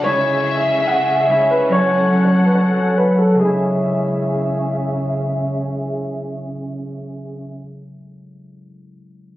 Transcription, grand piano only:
0.04 C#5
0.57 E5
0.78 E5
0.87 F#5
1.20 E5
1.30 E5
1.51 B4
1.72 C#5
2.25 C#5
2.45 B4
2.55 C#5
2.98 B4
3.18 A4
3.39 G#4

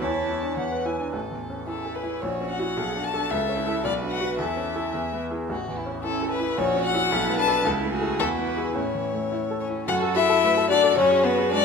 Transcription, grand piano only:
0.01 E2
0.15 C#5
0.30 E4
0.43 D4
0.57 E2
0.72 B4
0.85 E4
1.00 D4
1.13 A1
1.31 E2
1.50 C#4
1.67 E4
1.86 A4
2.04 E4
2.23 A#1
2.41 C#4
2.59 E4 F#4
2.77 B1
2.96 D4
3.14 D4 A4
3.31 C#2
3.49 C#4
3.67 E4 A4
3.85 B1
4.03 D4
4.20 F#4 B4
4.39 E2
4.57 C#4
4.75 E4 A4
4.93 E2
5.13 B3
5.31 E4 G#4
5.49 A1
5.68 E2
5.86 C#4
6.04 E4
6.22 A4
6.40 E4
6.58 A#1
6.76 C#4
6.94 E4 F#4
7.12 B1
7.29 B3
7.47 D4 A4
7.65 C#2
7.83 A3
8.01 E4 A4
8.19 E2
8.38 B3
8.57 E4 G#4
8.75 A2
8.94 E3
9.14 A3
9.32 E4
9.51 A4
9.70 E4
9.88 F#2
10.02 A4
10.16 F#4
10.29 A4
10.43 A3
10.57 A4
10.70 F#4
10.84 A4
10.97 F#2
11.11 G#4
11.25 B4
11.39 G#4
11.52 G#3

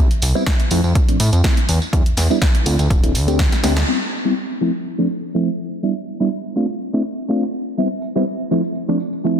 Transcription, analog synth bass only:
0.11 C2
0.22 C2
0.71 F2
0.84 F2
1.08 A2
1.20 A2
1.33 F2
1.69 E2
1.93 E2
2.06 E2
2.17 E2
2.66 D2
2.79 D2
2.90 D1
3.15 D2
3.64 D2

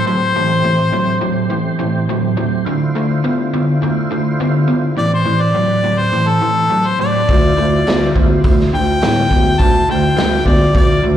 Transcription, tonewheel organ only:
Already playing: A2 C4 G4 B4
0.35 A3 C4 G4 C5
2.65 D3 E4 F4 C5
4.96 A2 C4 G4 B4
7.27 E4 F4 C5
9.60 E4 F4 C5

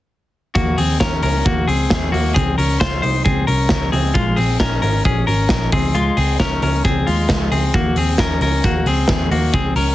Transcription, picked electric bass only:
0.55 D#2
0.78 D#2
1.23 C#2
1.46 D#2
1.67 C#2
1.91 D#2
2.13 D#2
2.36 C#2
2.58 C#2
3.03 C2
3.25 C#2
3.48 C2
3.93 C#2
4.15 A#1
4.38 A#1
4.82 G#1
5.05 A#1
5.28 G#1
5.50 A#1
5.72 C#2
6.17 C#2
6.40 C#2
6.62 C#2
6.84 C#2
7.07 D#2
7.30 C#2
7.51 C#2
7.74 D#2
7.96 D#2
8.19 D#2
8.41 C#2
8.64 D#2
8.85 C#2
9.09 D#2
9.31 D#2
9.54 C#2
9.75 C#2

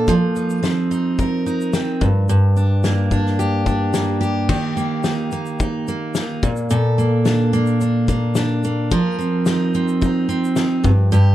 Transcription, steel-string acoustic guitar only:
Already playing: A#3 D4 A4
0.09 F3
0.36 D#4
0.63 C4
0.91 D#4
1.19 A#4
1.46 D#4
1.73 C4
2.01 G2
2.29 G2
2.57 D4
2.84 A#3
3.12 D4
3.39 G4
3.66 D4
3.94 A#3
4.21 G4
4.49 D#3 G4
4.77 A#3
5.04 D#4
5.32 A#3
5.60 D#4
5.88 A#3
6.17 D#4
6.43 A#2
6.71 A#2 A4
6.98 A#3
7.25 D4
7.53 A#3
7.81 D4
8.09 A#3
8.37 D4
8.65 A#3
8.91 F3 A#4
9.19 C4
9.47 D#4
9.75 C4
10.01 D#4
10.29 C4
10.57 D#4
10.84 G2
11.12 G2 G4

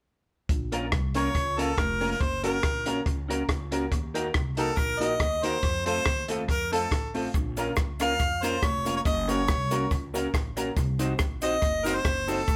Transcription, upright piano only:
0.72 A#3 C#4 F4 A#4
1.15 A#3 C#4 F4 A#4
1.58 A#3 C#4 F4 A#4
2.01 A#3 C#4 F4 A#4
2.43 A#3 C#4 F#4 A#4
2.86 A#3 C#4 F#4 A#4
3.29 A#3 C#4 F#4 A#4
3.72 A#3 C#4 F#4 A#4
4.14 A#3 D#4 F#4 A#4
4.57 A#3 D#4 F#4 A#4
5.00 A#3 D#4 F#4 A#4
5.43 A#3 D#4 F#4 A#4
5.86 A3 C4 F4 A4
6.28 A3 C4 F4 A4
6.72 A3 C4 F4 A4
7.14 A3 C4 F4 A4
7.57 A#3 C#4 F4 A#4
8.00 A#3 C#4 F4 A#4
8.43 A#3 C#4 F4 A#4
8.85 A#3 C#4 F4 A#4
9.28 A#3 C#4 F#4 A#4
9.71 A#3 C#4 F#4 A#4
10.14 A#3 C#4 F#4 A#4
10.56 A#3 C#4 F#4 A#4
10.99 C4 D#4 F#4 C5
11.42 C4 D#4 F#4 C5
11.85 C4 D#4 F#4 C5
12.28 C4 D#4 F#4 C5

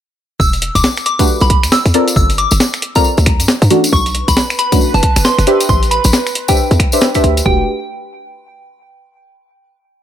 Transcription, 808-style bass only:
0.40 E1
0.75 E1
1.41 B1
1.63 E2
1.86 E2
2.16 G1
2.52 G1
3.18 D2
3.40 G2
3.62 G2
3.93 B1
4.28 B1
4.94 F#1
5.16 F#1
5.39 F#1
5.69 A1
6.05 A1
6.71 E2
7.24 D2
7.46 E1

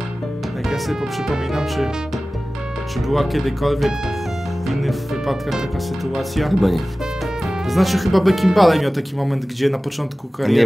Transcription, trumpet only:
0.65 A#4
0.86 G#4
1.07 G4
1.29 A4
1.50 G#4
1.72 G4
1.92 D#4
2.56 C#5
2.99 A#4
3.84 G#5
4.26 F5
5.11 D5
5.52 C5
7.00 C5
7.22 A#4
7.42 G4
7.63 G#4
7.85 C4
8.27 A4
8.69 A#4

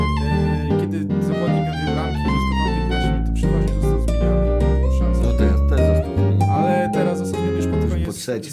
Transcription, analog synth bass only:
Already playing: D2
0.30 D#2
0.68 G2
1.08 F2
1.47 D#2
1.86 D2
2.25 C2
2.64 A#1
3.04 A1
3.42 G1
3.81 A1
4.20 A#1
4.59 C2
4.98 A#1
5.38 C#2
5.77 D#2
6.02 D#2
6.16 G2
6.56 G#2
6.94 F#2
7.33 F2
7.71 D#2

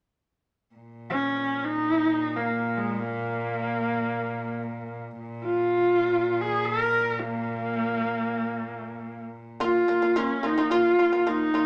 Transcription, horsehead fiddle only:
1.10 C#4
1.64 D#4
2.36 A#3
2.77 G#3
3.05 A#3
5.44 F4
6.41 G#4
6.65 A#4
7.20 A#3
9.62 F4
10.18 C#4
10.46 D#4
10.72 F4
11.17 F4
11.28 D#4

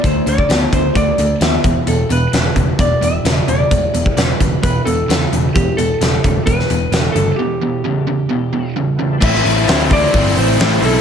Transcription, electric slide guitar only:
0.05 C5
0.29 D5
0.74 C5
0.97 D5
1.42 E5
1.88 A4
2.12 B4
2.81 D5
3.04 E5
3.49 D5
4.17 B4
4.63 B4
4.85 A4
5.54 G4
5.77 A4
6.46 B4
7.00 A4
7.12 A4
7.36 G4
9.23 E5
9.93 D5
10.39 C5
10.61 C5
10.85 A4

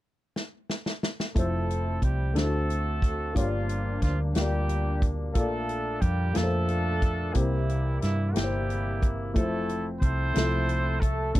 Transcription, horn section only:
1.37 A3 C4 E4 A4
2.03 G3 G4
2.35 A3 C4 F#4 A4
3.36 F3 A#3 D4 F4
4.03 F3 F4
4.35 G3 A#3 D4 G4
5.34 A3 D4 F4 A4
6.00 G3 G4
6.36 A3 D4 F4 A4
7.34 E3 E4
7.38 G3 A#3
8.01 E3 E4
8.34 G3 G4
8.38 E3 A#3 E4
9.35 E3 A3 E4 A4
9.39 C4
10.01 C4 E4 A4 C5
10.99 A3 A4
11.34 A3 C4 A4

